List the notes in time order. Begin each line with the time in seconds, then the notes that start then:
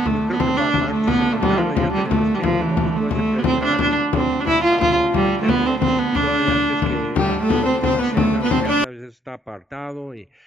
Already playing: D3 A3
0.06 A3, frame drum
0.31 B3
0.40 C4, frame drum
0.57 D4
0.74 frame drum
0.91 A3, frame drum
1.07 B3, frame drum
1.33 A3
1.42 G3, frame drum
1.57 F3
1.76 F3, frame drum
1.93 G3, frame drum
2.09 A3, frame drum
2.35 G3
2.43 F3, frame drum
2.61 E3, frame drum
2.77 frame drum
2.96 A3
3.11 D3 A3, frame drum
3.39 B3
3.44 C4, frame drum
3.65 D4
3.79 D4, frame drum
3.96 frame drum
4.13 C4, frame drum
4.40 D4
4.47 E4, frame drum
4.64 F4
4.81 F4, frame drum
4.99 frame drum
5.14 G3, frame drum
5.41 A3
5.49 B3, frame drum
5.66 C4
5.81 C4, frame drum
5.99 B3, frame drum
6.15 D4, frame drum
6.48 frame drum
6.66 frame drum
6.82 frame drum
7.15 D3 G3 A3 G4, frame drum
7.41 A3 A4
7.49 B3, frame drum
7.66 C4 C5
7.82 C4 C5, frame drum
7.98 B3 B4, frame drum
8.15 A3 A4, frame drum
8.42 B3 B4
8.51 C4 C5, frame drum
8.67 D4 D5